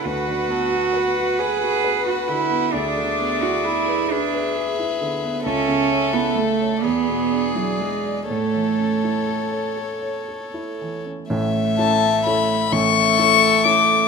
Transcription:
X:1
M:6/8
L:1/16
Q:3/8=43
K:A
V:1 name="Violin"
f12 | e6 e6 | e6 d6 | c12 |
e6 e6 |]
V:2 name="Violin"
B2 A2 B8 | d6 B6 | A6 G6 | A8- A z3 |
z2 a2 b2 c'4 d'2 |]
V:3 name="Viola"
B12 | G6 G6 | A6 G6 | A12 |
z6 A6 |]
V:4 name="Grand piano"
D,, D, B, F B F B F B F D, B, | D,, D, B, E G B G B G E D, B, | C,, C, C E A c E,, B,, D E G d | A,, E, C E A c A c A E E, C |
[A,,,A,,]2 [CEA]2 [CEA]2 [A,,,A,,]2 [CEA]2 [CEA]2 |]
V:5 name="Cello"
F6 G3 F E2 | D3 F E2 D2 z4 | C3 B, A,2 B,3 F, G,2 | A,6 z6 |
A,6 A,6 |]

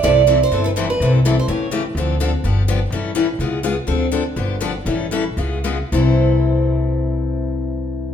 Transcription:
X:1
M:4/4
L:1/16
Q:"Swing" 1/4=250
K:C
V:1 name="Steel-string acoustic guitar"
d4 z2 c3- c/2 A/2 B2 c2 B2- | B2 z2 A2 c2 ^c6 z2 | z16 | z16 |
z16 | z16 | z16 | z16 |]
V:2 name="Steel-string acoustic guitar"
[C,E,G,CEA]2 z2 [C,E,G,CEA]2 z2 [C,E,G,CEA]2 z2 [C,E,G,CEA]2 z2 | [C,E,G,CEA]2 z2 [C,E,G,CEA]2 z2 [^C,E,A,^CG]2 z2 [C,E,A,CG]2 z2 | [D,F,CDA]2 z2 [D,F,CDA]2 z2 [D,F,B,DG]2 z2 [D,F,B,DG]2 z2 | [E,G,^CEA]2 z2 [E,G,CEA]2 z2 [_D,_A,_CF_A]2 z2 [D,A,CFA]2 z2 |
[D,F,CDA]2 z2 [D,F,CDA]2 z2 [D,F,B,DG]2 z2 [D,F,B,DG]2 z2 | [E,G,^CEA]2 z2 [E,G,CEA]2 z2 [_D,_A,_CF_A]2 z2 [D,A,CFA]2 z2 | [C,E,G,CEA]16- | [C,E,G,CEA]16 |]
V:3 name="Upright bass" clef=bass
C,,8 G,,,8 | C,,8 A,,,8 | D,,8 G,,,8 | A,,,8 _D,,8 |
D,,8 G,,,8 | A,,,8 _D,,8 | C,,16- | C,,16 |]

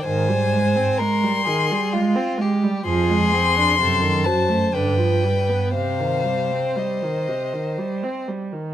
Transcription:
X:1
M:3/4
L:1/16
Q:1/4=63
K:Cm
V:1 name="Violin"
a4 c'6 z2 | c'6 =a2 g4 | f4 e6 z2 |]
V:2 name="Violin"
c4 B2 A2 F2 G2 | A4 =A2 c2 =B4 | c8- c2 z2 |]
V:3 name="Viola" clef=bass
E, G, A, C A, G, E, G, A, C A, G, | F, A, C D C, ^D, ^F, =A, =D, =F, G, =B, | C, E, G, C G, E, C, E, G, C G, E, |]
V:4 name="Cello" clef=bass
A,,4 z8 | F,,4 ^F,,4 G,,4 | C,4 z8 |]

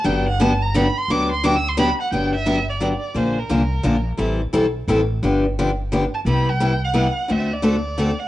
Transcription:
X:1
M:3/4
L:1/16
Q:"Swing" 1/4=174
K:G
V:1 name="Violin"
g2 f2 a2 _b2 =b2 c'2 | d'2 c'2 (3d'2 e'2 c'2 b2 f2 | g2 e4 d6 | c2 _B8 z2 |
z12 | z8 z2 a2 | b2 g4 f6 | e2 d8 f2 |]
V:2 name="Steel-string acoustic guitar"
[D,F,B,DG]2 z2 [D,F,B,DG] z3 [D,F,B,DG] z3 | [D,F,B,DG]2 z2 [D,F,B,DG] z3 [D,F,B,DG] z3 | [D,F,B,DG]2 z2 [D,F,B,DG] z3 [D,F,B,DG] z3 | [D,=F,_B,D_A]2 z2 [D,F,B,DA] z3 [D,F,B,DA] z3 |
[E,G,CEA]2 z2 [E,G,CEA] z3 [E,G,CEA] z3 | [D,=F,B,DG]2 z2 [D,F,B,DG] z3 [D,F,B,DG] z3 | [C,G,B,EG]2 z2 [C,G,B,EG] z3 [C,G,B,EG] z3 | [D,A,CFA]2 z2 [D,A,CFA] z3 [D,A,CFA] z3 |]
V:3 name="Upright bass" clef=bass
G,,,12 | D,,12 | G,,,12 | _B,,,4 C,,4 B,,,4 |
A,,,4 B,,,4 A,,,4 | G,,,12 | C,,12 | D,,12 |]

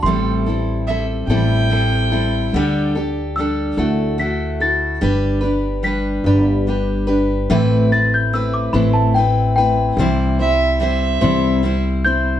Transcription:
X:1
M:6/8
L:1/16
Q:3/8=48
K:Ador
V:1 name="Celesta"
c'4 z8 | z4 e'4 b'2 a'2- | a'4 b'8 | z2 a' g' e' d' b a g2 g2- |
g6 z4 g'2 |]
V:2 name="Fiddle"
z4 e2 g6- | g2 z8 z2 | z12 | z12 |
z2 e2 e4- e z3 |]
V:3 name="Steel-string acoustic guitar"
[A,,E,G,CEA]2 [G,CEA]2 [G,CEA]2 [A,,E,G,CEA]2 [G,CEA]2 [G,CEA]2 | [D,G,DGA]2 [DGA]2 [G,DGA]2 [D,A,EFA]2 [A,EFA]2 [EFA]2 | [G,DGB]2 [DGB]2 [G,DGB]2 [G,DGB]2 [G,DGB]2 [DGB]2 | [A,,E,A,CEB]2 [A,CEB]2 [A,CEB]2 [A,,E,A,CEB]2 [A,CEB]2 [A,CEB]2 |
[C,E,G,CEc]2 [G,CEc]2 [G,CEc]2 [C,E,G,CEc]2 [G,CEc]2 [G,CEc]2 |]
V:4 name="Upright bass" clef=bass
A,,,6 A,,,6 | D,,6 D,,6 | G,,,6 G,,,6 | A,,,6 A,,,6 |
C,,6 C,,6 |]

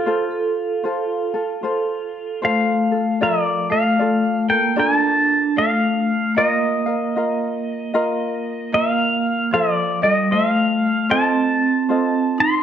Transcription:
X:1
M:4/4
L:1/8
Q:"Swing" 1/4=76
K:F
V:1 name="Pedal steel guitar"
F6 f2 | [K:Bb] d f2 g a2 f2 | e6 f2 | d e f2 a3 c' |]
V:2 name="Ukulele"
[FAc]2 [FAc] [FA] [FAc]2 [FAc] [FA] | [K:Bb] [FABd] [FA] [FAd] [FAB] [FABd]2 [FAd]2 | [FBef] [FBf] [FBef]2 [FBef]2 [FBef]2 | [FAc] [FAe] [FAce]2 [FAce]2 [FAce]2 |]
V:3 name="Vibraphone"
A6 A,2 | [K:Bb] F, A,2 B, D2 A,2 | B,6 B,2 | F, G, A,2 C3 E |]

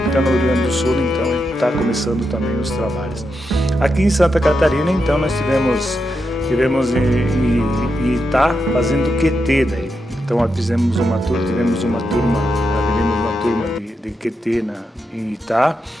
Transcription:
X:1
M:4/4
L:1/16
Q:"Swing" 1/4=70
K:F#m
V:1 name="Hollow-body jazz guitar"
[A,CF]8 [D,G,F]8 | [G,B,E]16 | [F,B,]8 [A,B,]8 | z2 [F,B,EA]6 [B,EA]8 |]
V:2 name="Baritone saxophone" clef=bass
F,2 E,4 D,2 z2 ^B,,2 =B,,3 z | z4 C,2 E,2 G,2 F,2 E,4 | D,2 C,2 D,2 E,8 z2 | z4 F,,2 G,,8 E,2 |]
V:3 name="Upright bass" clef=bass
^D,,6 z2 =D,,8 | C,,4- (3C,,2 E,,2 B,,,2 G,,,4- (3G,,,2 C,,2 ^D,,2 | G,,,8 C,,4- (3C,,2 A,,2 C,2 | F,,4 E,,4 C,,4 ^D,,4 |]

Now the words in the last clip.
Então, no Rio Grande do Sul, então, está começando também os trabalhos. Aqui em Santa Catarina, então, nós tivemos tivemos em, em, Itá fazendo QT daí. Então fizemos uma turma, tivemos uma turma, abrimos uma turma de, de QT na, em Itá,